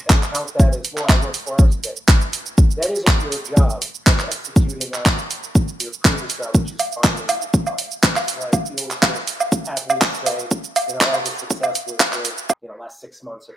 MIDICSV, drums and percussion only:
0, 0, Header, 1, 2, 480
1, 0, Start_track
1, 0, Tempo, 495868
1, 578, Time_signature, 4, 2, 24, 8
1, 12133, End_track
2, 0, Start_track
2, 0, Title_t, "Drums"
2, 96, Note_on_c, 9, 39, 115
2, 96, Note_on_c, 9, 82, 78
2, 97, Note_on_c, 9, 36, 115
2, 193, Note_off_c, 9, 39, 0
2, 193, Note_off_c, 9, 82, 0
2, 194, Note_off_c, 9, 36, 0
2, 221, Note_on_c, 9, 39, 35
2, 221, Note_on_c, 9, 82, 46
2, 318, Note_off_c, 9, 39, 0
2, 318, Note_off_c, 9, 82, 0
2, 338, Note_on_c, 9, 46, 89
2, 338, Note_on_c, 9, 82, 57
2, 434, Note_off_c, 9, 46, 0
2, 434, Note_off_c, 9, 82, 0
2, 462, Note_on_c, 9, 82, 43
2, 559, Note_off_c, 9, 82, 0
2, 577, Note_on_c, 9, 36, 111
2, 578, Note_on_c, 9, 82, 77
2, 673, Note_off_c, 9, 36, 0
2, 675, Note_off_c, 9, 82, 0
2, 703, Note_on_c, 9, 82, 44
2, 800, Note_off_c, 9, 82, 0
2, 819, Note_on_c, 9, 46, 101
2, 819, Note_on_c, 9, 82, 50
2, 915, Note_off_c, 9, 46, 0
2, 915, Note_off_c, 9, 82, 0
2, 944, Note_on_c, 9, 39, 37
2, 944, Note_on_c, 9, 82, 43
2, 1041, Note_off_c, 9, 39, 0
2, 1041, Note_off_c, 9, 82, 0
2, 1057, Note_on_c, 9, 36, 118
2, 1059, Note_on_c, 9, 39, 110
2, 1059, Note_on_c, 9, 82, 73
2, 1154, Note_off_c, 9, 36, 0
2, 1155, Note_off_c, 9, 39, 0
2, 1155, Note_off_c, 9, 82, 0
2, 1183, Note_on_c, 9, 82, 41
2, 1280, Note_off_c, 9, 82, 0
2, 1298, Note_on_c, 9, 46, 87
2, 1298, Note_on_c, 9, 82, 53
2, 1395, Note_off_c, 9, 46, 0
2, 1395, Note_off_c, 9, 82, 0
2, 1422, Note_on_c, 9, 82, 44
2, 1519, Note_off_c, 9, 82, 0
2, 1537, Note_on_c, 9, 36, 116
2, 1537, Note_on_c, 9, 82, 76
2, 1633, Note_off_c, 9, 36, 0
2, 1634, Note_off_c, 9, 82, 0
2, 1663, Note_on_c, 9, 82, 43
2, 1760, Note_off_c, 9, 82, 0
2, 1777, Note_on_c, 9, 46, 96
2, 1777, Note_on_c, 9, 82, 55
2, 1874, Note_off_c, 9, 46, 0
2, 1874, Note_off_c, 9, 82, 0
2, 1902, Note_on_c, 9, 82, 43
2, 1998, Note_off_c, 9, 82, 0
2, 2017, Note_on_c, 9, 36, 127
2, 2017, Note_on_c, 9, 39, 120
2, 2017, Note_on_c, 9, 82, 80
2, 2113, Note_off_c, 9, 39, 0
2, 2113, Note_off_c, 9, 82, 0
2, 2114, Note_off_c, 9, 36, 0
2, 2143, Note_on_c, 9, 82, 42
2, 2239, Note_off_c, 9, 82, 0
2, 2257, Note_on_c, 9, 46, 99
2, 2257, Note_on_c, 9, 82, 55
2, 2354, Note_off_c, 9, 46, 0
2, 2354, Note_off_c, 9, 82, 0
2, 2382, Note_on_c, 9, 82, 42
2, 2479, Note_off_c, 9, 82, 0
2, 2496, Note_on_c, 9, 36, 113
2, 2497, Note_on_c, 9, 82, 75
2, 2593, Note_off_c, 9, 36, 0
2, 2593, Note_off_c, 9, 82, 0
2, 2621, Note_on_c, 9, 82, 42
2, 2718, Note_off_c, 9, 82, 0
2, 2736, Note_on_c, 9, 46, 100
2, 2736, Note_on_c, 9, 82, 53
2, 2832, Note_off_c, 9, 46, 0
2, 2832, Note_off_c, 9, 82, 0
2, 2860, Note_on_c, 9, 82, 43
2, 2957, Note_off_c, 9, 82, 0
2, 2975, Note_on_c, 9, 39, 122
2, 2975, Note_on_c, 9, 82, 74
2, 2976, Note_on_c, 9, 36, 124
2, 3072, Note_off_c, 9, 39, 0
2, 3072, Note_off_c, 9, 82, 0
2, 3073, Note_off_c, 9, 36, 0
2, 3100, Note_on_c, 9, 82, 40
2, 3197, Note_off_c, 9, 82, 0
2, 3215, Note_on_c, 9, 46, 95
2, 3215, Note_on_c, 9, 82, 50
2, 3311, Note_off_c, 9, 46, 0
2, 3311, Note_off_c, 9, 82, 0
2, 3340, Note_on_c, 9, 82, 42
2, 3436, Note_off_c, 9, 82, 0
2, 3455, Note_on_c, 9, 82, 72
2, 3456, Note_on_c, 9, 36, 116
2, 3552, Note_off_c, 9, 82, 0
2, 3553, Note_off_c, 9, 36, 0
2, 3580, Note_on_c, 9, 82, 41
2, 3677, Note_off_c, 9, 82, 0
2, 3695, Note_on_c, 9, 46, 105
2, 3695, Note_on_c, 9, 82, 49
2, 3792, Note_off_c, 9, 46, 0
2, 3792, Note_off_c, 9, 82, 0
2, 3821, Note_on_c, 9, 82, 42
2, 3918, Note_off_c, 9, 82, 0
2, 3936, Note_on_c, 9, 36, 121
2, 3937, Note_on_c, 9, 39, 121
2, 3937, Note_on_c, 9, 82, 73
2, 4033, Note_off_c, 9, 36, 0
2, 4033, Note_off_c, 9, 39, 0
2, 4033, Note_off_c, 9, 82, 0
2, 4061, Note_on_c, 9, 39, 37
2, 4061, Note_on_c, 9, 82, 39
2, 4158, Note_off_c, 9, 39, 0
2, 4158, Note_off_c, 9, 82, 0
2, 4178, Note_on_c, 9, 46, 96
2, 4178, Note_on_c, 9, 82, 54
2, 4275, Note_off_c, 9, 46, 0
2, 4275, Note_off_c, 9, 82, 0
2, 4303, Note_on_c, 9, 82, 44
2, 4399, Note_off_c, 9, 82, 0
2, 4416, Note_on_c, 9, 36, 115
2, 4418, Note_on_c, 9, 82, 71
2, 4513, Note_off_c, 9, 36, 0
2, 4515, Note_off_c, 9, 82, 0
2, 4543, Note_on_c, 9, 82, 39
2, 4640, Note_off_c, 9, 82, 0
2, 4658, Note_on_c, 9, 46, 101
2, 4658, Note_on_c, 9, 82, 49
2, 4755, Note_off_c, 9, 46, 0
2, 4755, Note_off_c, 9, 82, 0
2, 4782, Note_on_c, 9, 39, 35
2, 4782, Note_on_c, 9, 82, 43
2, 4879, Note_off_c, 9, 39, 0
2, 4879, Note_off_c, 9, 82, 0
2, 4896, Note_on_c, 9, 36, 117
2, 4896, Note_on_c, 9, 39, 110
2, 4896, Note_on_c, 9, 82, 74
2, 4992, Note_off_c, 9, 36, 0
2, 4993, Note_off_c, 9, 39, 0
2, 4993, Note_off_c, 9, 82, 0
2, 5021, Note_on_c, 9, 82, 41
2, 5117, Note_off_c, 9, 82, 0
2, 5136, Note_on_c, 9, 46, 92
2, 5136, Note_on_c, 9, 82, 52
2, 5233, Note_off_c, 9, 46, 0
2, 5233, Note_off_c, 9, 82, 0
2, 5261, Note_on_c, 9, 82, 42
2, 5358, Note_off_c, 9, 82, 0
2, 5375, Note_on_c, 9, 36, 119
2, 5376, Note_on_c, 9, 82, 72
2, 5472, Note_off_c, 9, 36, 0
2, 5473, Note_off_c, 9, 82, 0
2, 5500, Note_on_c, 9, 82, 40
2, 5597, Note_off_c, 9, 82, 0
2, 5616, Note_on_c, 9, 46, 104
2, 5616, Note_on_c, 9, 82, 50
2, 5713, Note_off_c, 9, 46, 0
2, 5713, Note_off_c, 9, 82, 0
2, 5741, Note_on_c, 9, 82, 40
2, 5838, Note_off_c, 9, 82, 0
2, 5856, Note_on_c, 9, 36, 121
2, 5856, Note_on_c, 9, 39, 117
2, 5856, Note_on_c, 9, 82, 73
2, 5952, Note_off_c, 9, 39, 0
2, 5952, Note_off_c, 9, 82, 0
2, 5953, Note_off_c, 9, 36, 0
2, 5981, Note_on_c, 9, 82, 40
2, 6077, Note_off_c, 9, 82, 0
2, 6096, Note_on_c, 9, 46, 92
2, 6096, Note_on_c, 9, 82, 51
2, 6193, Note_off_c, 9, 46, 0
2, 6193, Note_off_c, 9, 82, 0
2, 6222, Note_on_c, 9, 82, 41
2, 6319, Note_off_c, 9, 82, 0
2, 6336, Note_on_c, 9, 36, 114
2, 6336, Note_on_c, 9, 82, 76
2, 6433, Note_off_c, 9, 36, 0
2, 6433, Note_off_c, 9, 82, 0
2, 6462, Note_on_c, 9, 82, 43
2, 6559, Note_off_c, 9, 82, 0
2, 6577, Note_on_c, 9, 46, 96
2, 6577, Note_on_c, 9, 77, 49
2, 6577, Note_on_c, 9, 82, 49
2, 6674, Note_off_c, 9, 46, 0
2, 6674, Note_off_c, 9, 77, 0
2, 6674, Note_off_c, 9, 82, 0
2, 6701, Note_on_c, 9, 82, 40
2, 6798, Note_off_c, 9, 82, 0
2, 6816, Note_on_c, 9, 36, 119
2, 6816, Note_on_c, 9, 39, 110
2, 6816, Note_on_c, 9, 82, 72
2, 6913, Note_off_c, 9, 36, 0
2, 6913, Note_off_c, 9, 39, 0
2, 6913, Note_off_c, 9, 82, 0
2, 6940, Note_on_c, 9, 82, 43
2, 7037, Note_off_c, 9, 82, 0
2, 7056, Note_on_c, 9, 46, 93
2, 7056, Note_on_c, 9, 77, 78
2, 7056, Note_on_c, 9, 82, 53
2, 7153, Note_off_c, 9, 46, 0
2, 7153, Note_off_c, 9, 77, 0
2, 7153, Note_off_c, 9, 82, 0
2, 7181, Note_on_c, 9, 82, 45
2, 7277, Note_off_c, 9, 82, 0
2, 7296, Note_on_c, 9, 36, 114
2, 7297, Note_on_c, 9, 82, 77
2, 7393, Note_off_c, 9, 36, 0
2, 7394, Note_off_c, 9, 82, 0
2, 7421, Note_on_c, 9, 77, 50
2, 7421, Note_on_c, 9, 82, 42
2, 7518, Note_off_c, 9, 77, 0
2, 7518, Note_off_c, 9, 82, 0
2, 7536, Note_on_c, 9, 46, 102
2, 7536, Note_on_c, 9, 82, 50
2, 7632, Note_off_c, 9, 46, 0
2, 7632, Note_off_c, 9, 82, 0
2, 7661, Note_on_c, 9, 82, 42
2, 7758, Note_off_c, 9, 82, 0
2, 7776, Note_on_c, 9, 36, 127
2, 7776, Note_on_c, 9, 39, 116
2, 7776, Note_on_c, 9, 82, 77
2, 7873, Note_off_c, 9, 36, 0
2, 7873, Note_off_c, 9, 39, 0
2, 7873, Note_off_c, 9, 82, 0
2, 7902, Note_on_c, 9, 39, 36
2, 7902, Note_on_c, 9, 77, 74
2, 7902, Note_on_c, 9, 82, 41
2, 7998, Note_off_c, 9, 39, 0
2, 7998, Note_off_c, 9, 77, 0
2, 7998, Note_off_c, 9, 82, 0
2, 8017, Note_on_c, 9, 46, 92
2, 8017, Note_on_c, 9, 82, 55
2, 8114, Note_off_c, 9, 46, 0
2, 8114, Note_off_c, 9, 82, 0
2, 8142, Note_on_c, 9, 82, 42
2, 8239, Note_off_c, 9, 82, 0
2, 8256, Note_on_c, 9, 36, 111
2, 8257, Note_on_c, 9, 77, 53
2, 8257, Note_on_c, 9, 82, 77
2, 8353, Note_off_c, 9, 36, 0
2, 8354, Note_off_c, 9, 77, 0
2, 8354, Note_off_c, 9, 82, 0
2, 8382, Note_on_c, 9, 82, 45
2, 8479, Note_off_c, 9, 82, 0
2, 8497, Note_on_c, 9, 46, 95
2, 8497, Note_on_c, 9, 82, 53
2, 8594, Note_off_c, 9, 46, 0
2, 8594, Note_off_c, 9, 82, 0
2, 8622, Note_on_c, 9, 39, 34
2, 8622, Note_on_c, 9, 82, 44
2, 8718, Note_off_c, 9, 39, 0
2, 8718, Note_off_c, 9, 82, 0
2, 8736, Note_on_c, 9, 36, 110
2, 8737, Note_on_c, 9, 39, 112
2, 8737, Note_on_c, 9, 77, 77
2, 8737, Note_on_c, 9, 82, 72
2, 8833, Note_off_c, 9, 36, 0
2, 8834, Note_off_c, 9, 39, 0
2, 8834, Note_off_c, 9, 77, 0
2, 8834, Note_off_c, 9, 82, 0
2, 8862, Note_on_c, 9, 82, 42
2, 8959, Note_off_c, 9, 82, 0
2, 8978, Note_on_c, 9, 46, 88
2, 8978, Note_on_c, 9, 82, 55
2, 9075, Note_off_c, 9, 46, 0
2, 9075, Note_off_c, 9, 82, 0
2, 9103, Note_on_c, 9, 77, 55
2, 9103, Note_on_c, 9, 82, 45
2, 9199, Note_off_c, 9, 77, 0
2, 9199, Note_off_c, 9, 82, 0
2, 9216, Note_on_c, 9, 36, 110
2, 9217, Note_on_c, 9, 82, 77
2, 9313, Note_off_c, 9, 36, 0
2, 9314, Note_off_c, 9, 82, 0
2, 9342, Note_on_c, 9, 82, 43
2, 9439, Note_off_c, 9, 82, 0
2, 9457, Note_on_c, 9, 46, 92
2, 9457, Note_on_c, 9, 82, 56
2, 9554, Note_off_c, 9, 46, 0
2, 9554, Note_off_c, 9, 82, 0
2, 9581, Note_on_c, 9, 77, 82
2, 9581, Note_on_c, 9, 82, 47
2, 9678, Note_off_c, 9, 77, 0
2, 9678, Note_off_c, 9, 82, 0
2, 9696, Note_on_c, 9, 36, 118
2, 9696, Note_on_c, 9, 39, 118
2, 9696, Note_on_c, 9, 82, 76
2, 9793, Note_off_c, 9, 36, 0
2, 9793, Note_off_c, 9, 39, 0
2, 9793, Note_off_c, 9, 82, 0
2, 9820, Note_on_c, 9, 82, 42
2, 9917, Note_off_c, 9, 82, 0
2, 9935, Note_on_c, 9, 46, 97
2, 9935, Note_on_c, 9, 77, 53
2, 9935, Note_on_c, 9, 82, 59
2, 10032, Note_off_c, 9, 46, 0
2, 10032, Note_off_c, 9, 77, 0
2, 10032, Note_off_c, 9, 82, 0
2, 10061, Note_on_c, 9, 82, 44
2, 10157, Note_off_c, 9, 82, 0
2, 10175, Note_on_c, 9, 82, 83
2, 10176, Note_on_c, 9, 36, 111
2, 10272, Note_off_c, 9, 82, 0
2, 10273, Note_off_c, 9, 36, 0
2, 10300, Note_on_c, 9, 82, 48
2, 10397, Note_off_c, 9, 82, 0
2, 10416, Note_on_c, 9, 46, 98
2, 10416, Note_on_c, 9, 77, 83
2, 10416, Note_on_c, 9, 82, 54
2, 10513, Note_off_c, 9, 46, 0
2, 10513, Note_off_c, 9, 77, 0
2, 10513, Note_off_c, 9, 82, 0
2, 10542, Note_on_c, 9, 82, 45
2, 10639, Note_off_c, 9, 82, 0
2, 10656, Note_on_c, 9, 36, 117
2, 10657, Note_on_c, 9, 39, 117
2, 10657, Note_on_c, 9, 82, 78
2, 10753, Note_off_c, 9, 36, 0
2, 10754, Note_off_c, 9, 39, 0
2, 10754, Note_off_c, 9, 82, 0
2, 10781, Note_on_c, 9, 77, 54
2, 10781, Note_on_c, 9, 82, 45
2, 10878, Note_off_c, 9, 77, 0
2, 10878, Note_off_c, 9, 82, 0
2, 10897, Note_on_c, 9, 46, 87
2, 10897, Note_on_c, 9, 82, 56
2, 10994, Note_off_c, 9, 46, 0
2, 10994, Note_off_c, 9, 82, 0
2, 11022, Note_on_c, 9, 82, 46
2, 11119, Note_off_c, 9, 82, 0
2, 11136, Note_on_c, 9, 82, 85
2, 11137, Note_on_c, 9, 36, 108
2, 11233, Note_off_c, 9, 36, 0
2, 11233, Note_off_c, 9, 82, 0
2, 11261, Note_on_c, 9, 77, 80
2, 11261, Note_on_c, 9, 82, 43
2, 11358, Note_off_c, 9, 77, 0
2, 11358, Note_off_c, 9, 82, 0
2, 11377, Note_on_c, 9, 46, 97
2, 11377, Note_on_c, 9, 82, 55
2, 11474, Note_off_c, 9, 46, 0
2, 11474, Note_off_c, 9, 82, 0
2, 11501, Note_on_c, 9, 82, 47
2, 11598, Note_off_c, 9, 82, 0
2, 11616, Note_on_c, 9, 39, 118
2, 11616, Note_on_c, 9, 77, 57
2, 11616, Note_on_c, 9, 82, 86
2, 11617, Note_on_c, 9, 36, 118
2, 11713, Note_off_c, 9, 39, 0
2, 11713, Note_off_c, 9, 77, 0
2, 11713, Note_off_c, 9, 82, 0
2, 11714, Note_off_c, 9, 36, 0
2, 11741, Note_on_c, 9, 39, 35
2, 11741, Note_on_c, 9, 82, 44
2, 11837, Note_off_c, 9, 39, 0
2, 11837, Note_off_c, 9, 82, 0
2, 11856, Note_on_c, 9, 46, 90
2, 11856, Note_on_c, 9, 82, 58
2, 11953, Note_off_c, 9, 46, 0
2, 11953, Note_off_c, 9, 82, 0
2, 11982, Note_on_c, 9, 82, 46
2, 12078, Note_off_c, 9, 82, 0
2, 12095, Note_on_c, 9, 77, 86
2, 12095, Note_on_c, 9, 82, 87
2, 12097, Note_on_c, 9, 36, 114
2, 12133, Note_off_c, 9, 36, 0
2, 12133, Note_off_c, 9, 77, 0
2, 12133, Note_off_c, 9, 82, 0
2, 12133, End_track
0, 0, End_of_file